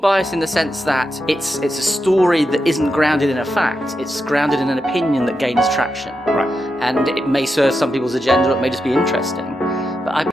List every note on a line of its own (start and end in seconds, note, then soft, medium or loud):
0.19 2.77 C#2 soft
0.53 1.82 G#2 soft
0.87 1.53 C#3 soft
1.20 2.16 E3 soft
1.54 2.47 C#3 soft
1.87 2.78 G#3 soft
2.17 2.79 E3 soft
2.49 2.80 C#3 soft
2.80 5.52 F#2 soft
3.13 4.45 C#3 soft
3.47 4.14 A3 soft
3.81 4.83 C#4 soft
4.15 5.18 A3 soft
4.49 5.53 F#4 soft
4.49 4.82 A5 soft
4.84 5.54 C#4 soft
4.84 5.01 F#5 soft
5.02 5.19 E5 soft
5.20 5.55 A3 soft
5.20 5.53 D#5 soft
5.56 8.26 C#2 soft
5.56 6.24 C#5 medium
5.56 6.29 F#5 medium
6.26 6.93 G#3 soft
6.26 6.94 C#4 soft
6.26 6.94 E4 soft
6.26 6.92 G#4 soft
6.26 6.98 E5 medium
6.95 7.61 G#3 soft
6.95 7.61 C#4 soft
6.95 7.61 E4 soft
6.95 7.93 G#4 soft
6.95 7.93 D#5 medium
7.63 8.28 G#3 soft
7.63 8.28 C#4 soft
7.63 8.29 E4 soft
8.29 10.31 F#2 soft
8.29 8.93 F#4 medium
8.29 8.98 C#5 medium
8.95 9.58 F#3 soft
8.95 9.59 A3 soft
8.95 9.59 C#4 soft
8.95 10.21 A4 medium
9.60 10.24 F#3 soft
9.60 10.24 A3 soft
9.60 10.24 C#4 soft
10.26 10.31 F#3 soft
10.26 10.31 A3 soft
10.26 10.31 C#4 soft